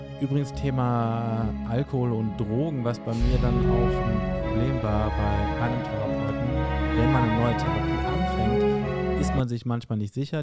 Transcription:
0.00 0.42 C#2 medium
0.00 0.41 C#3 soft
0.00 3.19 C#3 soft
0.00 0.53 D#5 medium
0.10 0.97 G#3 soft
0.10 0.97 C#4 soft
0.10 0.96 G#4 soft
0.10 0.97 G#4 soft
0.54 1.30 C#2 soft
0.54 1.83 G#3 soft
0.54 2.30 C#4 soft
0.54 2.76 E5 soft
0.97 1.86 G#3 soft
0.97 1.86 C#4 soft
0.97 1.85 G#4 soft
0.97 1.86 G#4 soft
1.42 2.18 C#2 soft
1.42 4.83 G#3 soft
1.86 2.31 F#3 soft
1.86 2.74 G#3 soft
1.86 2.74 C#4 soft
1.86 2.73 G#4 soft
1.86 2.75 G#4 soft
2.31 3.07 C#2 soft
2.31 3.20 E3 medium
2.31 3.40 C#4 soft
2.76 3.19 G#3 soft
2.76 3.19 C#4 soft
2.76 3.19 G#4 soft
2.76 3.61 G#4 soft
3.19 3.94 C#2 medium
3.19 6.45 C#3 medium
3.19 4.40 F#3 medium
3.19 4.40 F#4 loud
3.19 3.59 C#5 medium
3.19 concert bass drum medium
3.19 crash medium
3.42 5.03 C#4 medium
3.61 5.24 G#4 medium
3.61 4.03 D#5 medium
3.61 4.42 E5 medium
3.84 4.23 C#5 medium
4.03 4.74 C#2 medium
4.03 4.82 E5 medium
4.03 4.43 G#5 medium
4.24 4.63 C#5 medium
4.43 4.83 E3 medium
4.43 4.84 E4 medium
4.43 5.22 E5 medium
4.43 5.64 G#5 medium
4.64 5.44 C#5 medium
4.83 5.55 C#2 medium
4.83 6.05 D#3 medium
4.83 8.75 G#3 soft
4.83 6.06 D#4 loud
4.83 5.65 G#5 medium
5.24 9.15 G#4 medium
5.24 6.04 E5 medium
5.45 5.84 C#5 medium
5.64 6.36 C#2 medium
5.64 6.05 F#5 medium
5.64 6.05 G#5 medium
5.85 6.25 C#5 medium
6.04 6.46 C#3 medium
6.04 6.46 C#4 medium
6.04 6.45 E5 medium
6.04 7.45 G#5 medium
6.26 6.49 C#5 medium
6.45 7.16 C#2 medium
6.45 8.05 C#3 medium
6.45 7.64 D#3 medium
6.45 7.64 D#4 loud
6.45 6.85 C5 medium
6.45 6.86 F#5 medium
6.66 8.25 C4 medium
6.85 8.45 F#4 medium
6.85 7.65 C5 medium
6.85 7.26 G#5 medium
7.25 7.96 C#2 medium
7.25 8.85 F#5 loud
7.25 7.65 F#5 medium
7.46 9.05 G#5 medium
7.66 8.06 E3 medium
7.66 8.06 E4 loud
7.66 8.44 C5 medium
7.66 8.85 F#5 medium
7.87 8.65 C5 medium
8.06 8.76 C#2 medium
8.06 9.40 C#3 medium
8.06 8.45 F#3 medium
8.06 8.46 F#4 loud
8.26 9.40 C4 medium
8.46 8.86 G#3 medium
8.46 9.40 F#4 medium
8.46 8.85 G#4 loud
8.46 9.26 C5 medium
8.66 9.40 C5 medium
8.84 9.40 C#2 medium
8.84 9.40 F#3 medium
8.84 9.40 F#4 loud
8.84 9.26 E5 medium
8.84 9.27 F#5 medium
9.07 9.40 G#5 medium
9.27 9.40 C5 medium
9.27 9.40 D#5 medium
9.27 9.40 F#5 medium

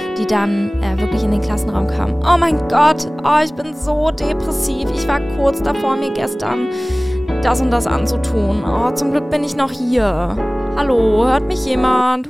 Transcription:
0.00 1.14 F#3 medium
0.00 1.14 A3 medium
0.00 1.12 C#4 medium
0.00 1.14 E4 medium
0.00 0.37 F#4 medium
0.00 1.13 A#4 medium
0.00 1.13 B4 medium
0.00 1.14 G#5 loud
0.36 0.94 E4 medium
0.73 1.07 C2 loud
0.98 1.13 F#4 medium
1.11 1.66 B1 loud
1.11 1.61 E3 medium
1.11 1.62 B3 medium
1.11 1.62 C#4 medium
1.11 1.62 D4 medium
1.11 1.62 A4 medium
1.74 2.40 C#2 medium
1.74 2.35 E3 medium
1.74 2.36 B3 medium
1.74 2.36 C#4 medium
1.74 2.36 D4 medium
1.78 2.37 A4 medium
2.51 2.64 B1 medium
2.51 3.75 E3 medium
2.51 3.76 B3 medium
2.51 3.76 C#4 medium
2.51 3.77 D4 medium
2.51 3.77 A4 medium
3.81 4.15 G1 medium
4.20 4.73 F#1 loud
4.20 4.69 F#3 medium
4.20 4.70 A3 medium
4.20 4.70 C#4 medium
4.20 4.71 E4 medium
4.20 4.71 G#4 medium
4.82 5.48 G#1 medium
4.82 5.43 F#3 medium
4.82 5.43 A3 medium
4.82 5.43 C#4 medium
4.82 5.44 E4 medium
4.82 5.44 B4 medium
4.98 5.76 E4 medium
5.59 5.72 F#1 medium
5.59 6.83 F#3 medium
5.59 5.64 G#3 soft
5.59 6.84 C#4 medium
5.59 6.84 E4 medium
5.59 6.85 G#4 medium
5.66 6.87 A3 medium
5.75 6.46 G#4 loud
6.46 6.51 F4 medium
6.51 7.24 F#4 medium
6.89 7.22 C2 medium
7.27 7.81 B1 loud
7.27 7.78 E3 medium
7.27 7.78 B3 medium
7.27 7.78 C#4 medium
7.27 7.79 D4 medium
7.27 9.93 E4 medium
7.27 7.79 A4 medium
7.89 8.56 C#2 medium
7.89 8.50 E3 medium
7.89 8.51 B3 medium
7.89 8.51 C#4 medium
7.89 8.51 D4 medium
7.89 8.52 B4 medium
8.66 8.79 B1 medium
8.66 9.91 E3 medium
8.66 9.91 B3 medium
8.66 9.92 C#4 medium
8.66 9.92 D4 medium
8.66 8.73 G#4 medium
8.75 9.95 A4 medium
9.97 10.30 G1 medium
10.35 10.89 F#1 loud
10.35 10.85 F#3 medium
10.35 10.86 A3 medium
10.35 10.86 C#4 medium
10.35 10.86 E4 medium
10.35 10.87 G#4 loud
10.96 11.64 G#1 medium
10.96 11.57 F#3 medium
10.96 11.58 A3 medium
10.96 11.58 C#4 medium
10.96 11.58 E4 medium
10.96 11.59 A4 medium
11.74 11.87 F#1 medium
11.74 12.01 F#3 medium
11.74 11.79 G#3 medium
11.74 12.01 C#4 medium
11.74 12.01 E4 medium
11.74 12.01 F#4 medium
11.81 12.01 A3 medium

